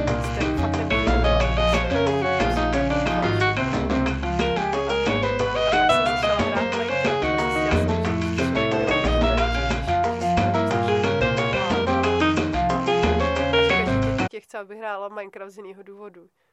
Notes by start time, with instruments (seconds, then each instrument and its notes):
Already playing: upright bass C2, alto saxophone D4
0.07 grand piano A#2 A#3 A#4, high bongo, high conga, high timbale, long guiro, maracas
0.24 high bongo, high conga, high timbale, maracas
0.40 grand piano D#3 D#4 G4, high bongo, high conga, high timbale, low timbale, short guiro, claves, maracas
0.57 upright bass F2, grand piano C#3 C#4 D#4, high bongo, high conga, short guiro, maracas
0.73 high bongo, high conga, high timbale, long guiro, maracas
0.90 upright bass B1, grand piano A2 A3 A4, alto saxophone C#5, high conga, high timbale, claves
1.07 upright bass A#1, alto saxophone F5, high bongo, low bongo, high conga, low timbale, short guiro, maracas
1.23 grand piano C#3 C#4 C#5, alto saxophone D#5, high bongo, high conga, short guiro, maracas
1.40 alto saxophone C#5, high bongo, high conga, high timbale, long guiro, claves, maracas
1.57 grand piano F3 F4 G#4, alto saxophone D#5, high conga, high timbale
1.73 alto saxophone C#5, high bongo, high conga, high timbale, low timbale, short guiro, claves, maracas
1.84 alto saxophone C5
1.90 upright bass F2, grand piano C#3 C#4 C#5, high conga, high timbale, short guiro, maracas
1.95 alto saxophone A#4
2.06 alto saxophone G#4, high bongo, high conga, long guiro, maracas
2.22 grand piano C#3 C#4 C#5, alto saxophone F#4, high conga
2.39 upright bass A#1, grand piano F3 F4 G#4, alto saxophone F4, high bongo, low bongo, high conga, high timbale, low timbale, short guiro, claves, maracas
2.56 alto saxophone D#4, high conga, short guiro, maracas
2.73 grand piano C#3 C#4 C#5, alto saxophone C#4, high bongo, high conga, high timbale, long guiro, maracas
2.90 alto saxophone D4, high bongo, high conga, high timbale
3.06 grand piano F3 F4 G#4, alto saxophone D#4, high bongo, high conga, high timbale, low timbale, short guiro, claves, maracas
3.22 upright bass G#1, grand piano D#3 D#4 F#4, alto saxophone F4, high bongo, high conga, short guiro, maracas
3.40 alto saxophone F#4, high conga, high timbale, long guiro, maracas
3.55 upright bass C2, grand piano C3 C4 C5, high conga, high timbale, claves
3.73 upright bass C#2, low bongo, high conga, low timbale, short guiro, maracas
3.90 grand piano C3 C4 C5, low bongo, high conga, short guiro, maracas
4.06 high bongo, high conga, high timbale, long guiro, claves, maracas
4.22 grand piano F3 F4 F5, high conga, high timbale
4.39 alto saxophone A#4, high bongo, high conga, high timbale, low timbale, short guiro, claves, maracas
4.56 upright bass C#2, grand piano G#3 G#4 G#5, alto saxophone G4, high conga, high timbale, short guiro, maracas
4.72 grand piano C#4 C#5 C#6, alto saxophone G#4, high bongo, high conga, long guiro, maracas
4.89 grand piano G#3 G#4 G#5, alto saxophone A#4, high conga, maracas
5.05 upright bass G#1, alto saxophone C#5, high bongo, low bongo, high conga, high timbale, low timbale, short guiro, claves, maracas
5.23 grand piano B3 B4 B5, alto saxophone C5, short guiro, maracas
5.39 grand piano B2 B3 B4, alto saxophone B4, high bongo, high conga, high timbale, long guiro, maracas
5.56 alto saxophone D#5, high bongo, high conga, high timbale
5.72 grand piano D#3 D#4 D#5, alto saxophone F#5, high bongo, high conga, high timbale, low timbale, short guiro, claves, maracas
5.89 upright bass C#2, grand piano B2 B3 B4, alto saxophone E5, high bongo, high conga, short guiro, maracas
6.05 alto saxophone F5, high bongo, high conga, high timbale, long guiro, maracas
6.22 grand piano G#3 G#4 G#5, alto saxophone D#5, high conga, high timbale, claves
6.39 upright bass F#2, alto saxophone C#5, high bongo, low bongo, high conga, low timbale, short guiro, maracas
6.55 grand piano A#3 A#4 A#5, alto saxophone C5, high bongo, high conga, short guiro, maracas
6.72 alto saxophone A#4, high bongo, high conga, high timbale, long guiro, claves, maracas
6.88 grand piano C#3 C#4 C#5, alto saxophone C5, high conga, high timbale
7.05 alto saxophone G#4, high bongo, high conga, high timbale, low timbale, short guiro, claves, maracas
7.22 upright bass C#2, grand piano D#3 D#4 D#5, alto saxophone F#4, high conga, high timbale, short guiro, maracas
7.38 grand piano A#3 A#4 A#5, high bongo, high conga, long guiro, maracas
7.55 grand piano D#3 D#4 D#5, high conga
7.71 upright bass F2, high bongo, low bongo, high conga, high timbale, low timbale, short guiro, claves, maracas
7.88 grand piano A3 A4 A5, short guiro, maracas
8.05 grand piano A2 A3 A4, high bongo, high timbale, long guiro, maracas
8.21 high bongo, high conga, high timbale, maracas
8.38 grand piano C3 C4 C5, high bongo, high conga, high timbale, low timbale, short guiro, claves, maracas
8.54 upright bass C2, grand piano A2 A3 A4, alto saxophone C#5, high bongo, high conga, short guiro, maracas
8.71 alto saxophone C5, high bongo, high conga, high timbale, long guiro, maracas
8.87 upright bass C2, grand piano D#3 D#4 D#5, alto saxophone C#5, high bongo, high conga, high timbale, claves, maracas
9.04 upright bass A#1, alto saxophone D#5, high bongo, high conga, low timbale, short guiro, maracas
9.21 grand piano A#3 A#4 A#5, alto saxophone E5, low bongo, high conga, low timbale, short guiro, maracas
9.37 alto saxophone F5, high bongo, high conga, high timbale, long guiro, claves, maracas
9.54 grand piano C#3 C#4 C#5, high conga, high timbale
9.70 high bongo, high conga, high timbale, low timbale, short guiro, claves, maracas
9.87 upright bass F2, grand piano F3 F4 F5, high conga, high timbale, short guiro, maracas
10.03 grand piano A#3 A#4 A#5, high bongo, high conga, long guiro, maracas
10.21 grand piano F3 F4 F5, high conga, maracas
10.37 upright bass G2, high bongo, low bongo, high conga, high timbale, low timbale, short guiro, claves, maracas
10.54 grand piano A#3 A#4 A#5, alto saxophone E4, short guiro, maracas
10.70 grand piano A#2 A#3 A#4, alto saxophone F4, high bongo, high conga, high timbale, long guiro, maracas
10.87 alto saxophone G#4, high bongo, high conga, high timbale
11.03 grand piano C#3 C#4 C#5, alto saxophone A#4, high bongo, high conga, high timbale, low timbale, short guiro, claves, maracas
11.20 upright bass C2, grand piano A#2 A#3 A#4, alto saxophone C5, high bongo, high conga, short guiro, maracas
11.37 alto saxophone C#5, high bongo, high conga, high timbale, long guiro, maracas
11.53 upright bass E2, grand piano G3 G4 G5, alto saxophone C5, high conga, high timbale, claves
11.70 upright bass F2, alto saxophone A#4, high bongo, low bongo, high conga, low timbale, short guiro, maracas
11.87 grand piano C4 C5 C6, alto saxophone G4, high bongo, high conga, short guiro, maracas
12.03 alto saxophone G#4, high bongo, high conga, high timbale, long guiro, claves, maracas
12.20 grand piano D#3 D#4 D#5, alto saxophone D#4, high conga, high timbale, maracas
12.36 high bongo, high conga, high timbale, low timbale, short guiro, claves, maracas
12.52 upright bass C2, grand piano F3 F4 F5, high conga, high timbale, short guiro, maracas
12.69 grand piano C4 C5 C6, high bongo, long guiro, maracas
12.86 grand piano F3 F4 F5, alto saxophone G#4, high conga, maracas
13.02 upright bass D#2, high bongo, low bongo, high conga, high timbale, low timbale, short guiro, claves, maracas
13.19 grand piano C#4 C#5 C#6, alto saxophone C5, short guiro, maracas
13.36 grand piano C#3 C#4 C#5, high bongo, high timbale, long guiro, maracas
13.53 alto saxophone A#4, high conga, high timbale
13.69 grand piano F#3 F#4 F#5, alto saxophone C#5, high bongo, high conga, high timbale, low timbale, short guiro, claves, maracas
13.85 upright bass G#1, grand piano C3 C4 C5, high conga, short guiro, maracas
14.02 high conga, high timbale, long guiro, maracas
14.18 upright bass G#1, grand piano F#3 F#4 F#5, low bongo, high conga, high timbale, claves, maracas